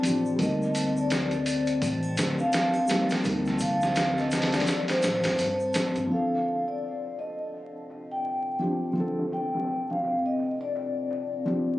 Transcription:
Already playing: ambient pad C4 A5, vibraphone D5
0.02 upright bass A1, felt piano F3 C4 D4 G4, open hi-hat, shaker
0.26 shaker
0.36 upright bass D2, felt piano G3 A#3, kick, open hi-hat
0.41 felt piano D#4 A#4, vibraphone D#5, shaker
0.62 shaker
0.75 open hi-hat, triangle, shaker
0.97 vibraphone D5, shaker
1.10 snare, open hi-hat, shaker
1.31 closed hi-hat, shaker
1.46 vibraphone D5, open hi-hat, shaker
1.66 closed hi-hat, shaker
1.82 upright bass A1, kick, open hi-hat, shaker
2.03 triangle, shaker
2.17 upright bass D2, snare, open hi-hat, shaker
2.39 vibraphone F5, shaker
2.53 snare, open hi-hat, shaker
2.74 triangle, shaker
2.88 felt piano G3 A#3 D#4 G4, snare, open hi-hat, shaker
3.10 snare, open hi-hat, shaker
3.23 upright bass D2, felt piano G3 A#3, kick, open hi-hat, shaker
3.27 felt piano D#4 A#4
3.46 snare, shaker
3.59 vibraphone F5, kick, open hi-hat, triangle, shaker
3.81 snare, shaker
3.95 snare, open hi-hat, shaker
4.18 vibraphone D#5, snare, shaker
4.31 snare, open hi-hat, shaker
4.42 snare, open hi-hat
4.52 vibraphone D5, snare, open hi-hat, shaker
4.60 snare, open hi-hat
4.67 snare, open hi-hat, shaker
4.88 vibraphone C5, snare, open hi-hat, shaker
5.02 upright bass A1, snare, open hi-hat, triangle, shaker
5.24 upright bass F2, snare, open hi-hat, triangle, shaker
5.39 upright bass G2, open hi-hat, shaker
5.60 shaker
5.74 upright bass A1, snare, open hi-hat, shaker
5.96 upright bass G2, closed hi-hat, shaker
6.07 felt piano F3 C4, open hi-hat
6.11 felt piano D3 A4, ambient pad C4 A5, vibraphone F5
6.46 open hi-hat
6.68 vibraphone D5
6.82 open hi-hat
7.03 closed hi-hat
7.18 vibraphone D#5, open hi-hat
7.39 closed hi-hat
7.54 open hi-hat
7.90 open hi-hat
8.11 vibraphone G5
8.26 open hi-hat
8.59 felt piano F3 C4 D4 G4, open hi-hat
8.93 felt piano F3 C4, open hi-hat
8.98 felt piano D3 A4
9.19 snare
9.32 vibraphone G5, open hi-hat
9.54 snare
9.68 open hi-hat
9.90 vibraphone F5, snare
10.04 open hi-hat
10.26 vibraphone D#5
10.39 open hi-hat
10.61 vibraphone D5
10.75 open hi-hat
11.11 open hi-hat
11.45 felt piano F3 C4 D4 G4, open hi-hat

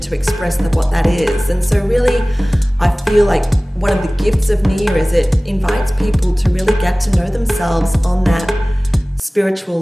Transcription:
Already playing: sub bass F#1
0.28 kick, cross-stick, closed hi-hat
0.59 low bongo
0.73 kick, closed hi-hat
0.82 closed hi-hat
1.04 kick, low bongo
1.18 closed hi-hat
1.27 cross-stick, closed hi-hat
1.63 closed hi-hat
1.72 sub bass F#1, kick, closed hi-hat
2.08 cross-stick, closed hi-hat
2.39 low bongo
2.53 kick, closed hi-hat
2.62 closed hi-hat
2.84 sub bass F#1, kick
2.98 closed hi-hat
3.07 sub bass E1, cross-stick, closed hi-hat
3.43 closed hi-hat
3.52 sub bass F#1, kick, closed hi-hat
3.88 kick, cross-stick, closed hi-hat
4.20 low bongo
4.33 kick, closed hi-hat
4.42 closed hi-hat
4.65 kick, low bongo
4.78 closed hi-hat
4.87 cross-stick, closed hi-hat
5.23 closed hi-hat
5.32 sub bass F#1, kick, closed hi-hat
5.69 cross-stick, closed hi-hat
6.00 low bongo
6.14 kick, closed hi-hat
6.22 closed hi-hat
6.45 kick
6.59 closed hi-hat
6.68 sub bass F#1, cross-stick, closed hi-hat
7.04 closed hi-hat
7.13 sub bass F#1, kick, closed hi-hat
7.49 kick, cross-stick, closed hi-hat
7.81 low bongo
7.94 kick, closed hi-hat
8.03 closed hi-hat
8.26 kick, low bongo
8.39 closed hi-hat
8.49 cross-stick, closed hi-hat
8.85 closed hi-hat
8.94 sub bass F#1, kick, closed hi-hat

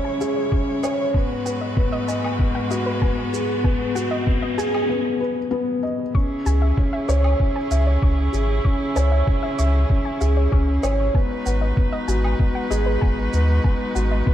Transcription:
Already playing: string quartet C#3 G#3 E4 C#5, felt piano C#4 G#4 C#5 G#5, riser
0.05 synth arpeggio sound G#5
0.21 felt piano G#4, synth arpeggio sound E5, shaker
0.36 synth arpeggio sound C#5
0.52 felt piano C#4, synth arpeggio sound C#6, kick
0.83 felt piano C#5, low woodblock, shaker
1.14 string quartet G#2 G#3 F#4 B4, felt piano B3, synth arpeggio sound G#5, kick
1.46 felt piano B4, synth arpeggio sound F#5, shaker
1.61 synth arpeggio sound D#5
1.76 felt piano B3, kick
1.92 synth arpeggio sound D#5
2.08 felt piano D#5, synth arpeggio sound G#5, shaker
2.24 low woodblock
2.39 felt piano B3, kick
2.55 synth arpeggio sound F#5
2.70 felt piano F#4, synth arpeggio sound D#5, shaker
2.86 synth arpeggio sound B4
3.02 felt piano B3, synth arpeggio sound G#5, kick
3.33 felt piano G#4, shaker
3.64 felt piano B3, synth arpeggio sound G#5, kick
3.95 felt piano F#4, synth arpeggio sound F#5, shaker
4.11 synth arpeggio sound D#5
4.26 felt piano B3, kick
4.42 synth arpeggio sound D#5
4.58 felt piano G#4, synth arpeggio sound G#5, shaker
4.74 low woodblock
4.89 felt piano B3
5.20 felt piano B4
5.51 felt piano B3
5.83 felt piano D#5
6.14 string quartet C#3 C#4 E4 G#4, felt piano C#4, synth arpeggio sound C#6, kick
6.46 sub bass C#2, felt piano G#4, synth arpeggio sound G#5, shaker
6.62 synth arpeggio sound E5
6.77 felt piano C#4, kick
6.93 synth arpeggio sound E5
7.08 sub bass C#2, felt piano C#5, synth arpeggio sound C#6, shaker
7.24 low woodblock
7.40 felt piano C#4, kick
7.56 synth arpeggio sound G#5
7.71 sub bass C#2, felt piano E5, synth arpeggio sound E5, shaker
7.87 synth arpeggio sound C#5
8.02 sub bass C#2, felt piano C#4, synth arpeggio sound C#6, kick
8.33 sub bass G#1, felt piano G#4, shaker
8.65 felt piano C#4, synth arpeggio sound C#6, kick
8.96 sub bass C#2, felt piano C#5, synth arpeggio sound G#5, shaker
9.12 synth arpeggio sound E5
9.27 felt piano C#4, kick
9.43 synth arpeggio sound E5
9.58 sub bass C#2, felt piano E5, synth arpeggio sound C#6, shaker
9.89 felt piano C#4, kick
10.05 synth arpeggio sound G#5
10.21 sub bass C#2, felt piano G#4, synth arpeggio sound E5, shaker
10.37 synth arpeggio sound C#5
10.52 sub bass C#2, felt piano C#4, synth arpeggio sound C#6, kick
10.83 sub bass G#1, felt piano C#5, low woodblock, shaker
11.14 string quartet G#3 D#4 F#4 B4, felt piano B3, synth arpeggio sound G#5, kick
11.46 sub bass G#1, felt piano B4, synth arpeggio sound F#5, shaker
11.61 synth arpeggio sound D#5
11.77 felt piano B3, kick
11.92 synth arpeggio sound D#5
12.08 sub bass G#1, felt piano F#4, synth arpeggio sound G#5, shaker
12.24 low woodblock
12.39 felt piano B3, kick
12.55 synth arpeggio sound F#5
12.70 sub bass G#1, felt piano G#4, synth arpeggio sound D#5, shaker
12.86 synth arpeggio sound B4
13.01 sub bass G#1, felt piano B3, synth arpeggio sound G#5, kick
13.33 sub bass D#2, felt piano B4, shaker
13.64 felt piano B3, synth arpeggio sound G#5, kick
13.95 sub bass G#1, felt piano F#4, synth arpeggio sound F#5, shaker
14.11 synth arpeggio sound D#5
14.26 felt piano B3, kick

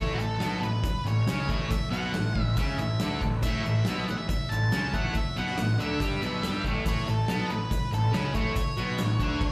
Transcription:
Already playing: picked electric bass A1, distorted electric guitar A2 A3, lead electric guitar C#5
0.14 lead electric guitar F#4
0.18 picked electric bass A1, distorted electric guitar A2, lead electric guitar A4, shaker
0.39 picked electric bass B1, distorted electric guitar B2 B3, snare, open hi-hat, shaker
0.61 picked electric bass A1, distorted electric guitar A2, lead electric guitar B4, shaker
0.83 muted picked electric bass stroke, muted distorted electric guitar stroke, kick, open hi-hat, shaker
1.05 picked electric bass A1, distorted electric guitar A2, lead electric guitar C#5, shaker
1.27 picked electric bass C#2, distorted electric guitar C#3 C#4, snare, open hi-hat, shaker
1.49 picked electric bass A1, distorted electric guitar A2 A3, kick, shaker
1.70 lead electric guitar E5, muted distorted electric guitar stroke, muted picked electric bass stroke, kick, open hi-hat, shaker
1.91 picked electric bass B1, distorted electric guitar B2 B3, lead electric guitar F#5, shaker
2.14 picked electric bass A1, distorted electric guitar A2, snare, open hi-hat, shaker
2.35 picked electric bass A1, distorted electric guitar A2, kick
2.42 lead electric guitar E5
2.57 picked electric bass C#2, distorted electric guitar C#3 C#4, lead electric guitar E5, kick, open hi-hat, shaker
2.78 picked electric bass A1, distorted electric guitar A2, lead electric guitar E5, shaker
3.00 picked electric bass D2, distorted electric guitar D3 D4, snare, open hi-hat, shaker
3.21 picked electric bass A1, distorted electric guitar A2, kick, shaker
3.43 picked electric bass A1, distorted electric guitar A2 A3, lead electric guitar E5, kick, crash, shaker
3.63 picked electric bass A1, distorted electric guitar A2, lead electric guitar E5, shaker
3.85 picked electric bass B1, distorted electric guitar B2 B3, snare, open hi-hat, shaker
4.08 picked electric bass A1, distorted electric guitar A2, lead electric guitar F#5, shaker
4.18 lead electric guitar E5
4.29 lead electric guitar E5, muted picked electric bass stroke, muted distorted electric guitar stroke, kick, open hi-hat, shaker
4.49 picked electric bass A1, distorted electric guitar A2, lead electric guitar A5, shaker
4.72 picked electric bass C#2, distorted electric guitar C#3 C#4, snare, open hi-hat, shaker
4.93 picked electric bass A1, distorted electric guitar A2 A3, lead electric guitar F#5, kick, shaker
5.14 lead electric guitar E5, muted distorted electric guitar stroke, muted picked electric bass stroke, kick, open hi-hat, shaker
5.36 picked electric bass B1, distorted electric guitar B2 B3, lead electric guitar F#5, shaker
5.47 snare
5.58 picked electric bass A1, distorted electric guitar A2, snare, open hi-hat, shaker
5.78 picked electric bass D2, distorted electric guitar D3 D4, lead electric guitar E5, shaker
6.00 picked electric bass G2, distorted electric guitar G3 G4, kick, open hi-hat, shaker
6.20 picked electric bass B1, distorted electric guitar B2 B3, shaker
6.43 picked electric bass G2, distorted electric guitar G3 G4, snare, open hi-hat, shaker
6.64 picked electric bass A1, distorted electric guitar A2 A3, kick, shaker
6.85 picked electric bass A1, distorted electric guitar A2 A3, lead electric guitar C#5, kick, open hi-hat, shaker
7.06 picked electric bass A1, distorted electric guitar A2, lead electric guitar A4, shaker
7.28 picked electric bass B1, distorted electric guitar B2 B3, snare, open hi-hat, shaker
7.48 picked electric bass A1, distorted electric guitar A2, lead electric guitar B4, shaker
7.70 muted distorted electric guitar stroke, muted picked electric bass stroke, kick, open hi-hat, shaker
7.91 picked electric bass A1, distorted electric guitar A2, lead electric guitar A4, shaker
8.12 picked electric bass C#2, distorted electric guitar C#3 C#4, lead electric guitar B4, snare, open hi-hat, shaker
8.33 picked electric bass A1, distorted electric guitar A2 A3, lead electric guitar C#5, kick, shaker
8.56 muted distorted electric guitar stroke, muted picked electric bass stroke, kick, open hi-hat, shaker
8.77 picked electric bass B1, distorted electric guitar B2 B3, shaker
8.98 picked electric bass A1, distorted electric guitar A2, snare, open hi-hat, shaker
9.19 picked electric bass D2, distorted electric guitar D3 D4, kick, shaker
9.41 kick, crash

